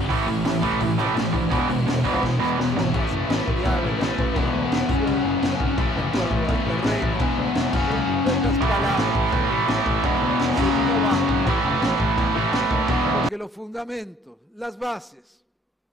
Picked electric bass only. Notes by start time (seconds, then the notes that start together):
Already playing: G#1
0.10 A1
0.27 A1
0.45 A1
0.63 A1
0.81 A1
0.98 A1
1.15 A1
1.34 D2
1.52 E1
1.69 E1
1.87 E1
2.05 E1
2.23 E1
2.39 E1
2.58 E1
2.75 G#1
2.94 A1
3.11 F#1
3.29 A1
3.47 A1
3.66 E2
3.83 A1
4.00 A1
4.18 A1
4.36 E1
4.53 D2
4.71 F1
4.89 F#1
5.06 C#2
5.24 F#1
5.43 F#1
5.60 G#1
5.78 A1
5.96 F#1
6.13 A1
6.31 A1
6.48 E2
6.67 A1
6.85 A1
7.02 A1
7.20 E1
7.38 D2
7.55 F1
7.73 F#1
7.90 C#2
8.08 F#1
8.26 F#1
8.44 G#1
8.62 A1
8.79 F#1
8.98 A1
9.15 A1
9.33 E2
9.50 A1
9.68 A1
9.86 A1
10.03 E1
10.22 D2
10.40 F1
10.58 F#1
10.76 C#2
10.94 F#1
11.11 F#1
11.28 G#1
11.47 A1
11.65 F#1
11.82 A1
12.00 A1
12.18 E2
12.35 A1
12.52 A1
12.71 D#2
12.88 E1
13.05 D2
13.23 E1